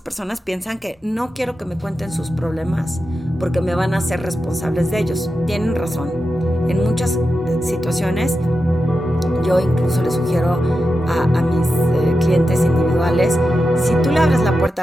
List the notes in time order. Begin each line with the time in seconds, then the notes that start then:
0.22 E2 B2 E3
1.13 G2
2.06 D#4
2.36 F#4
3.41 B4
8.88 A4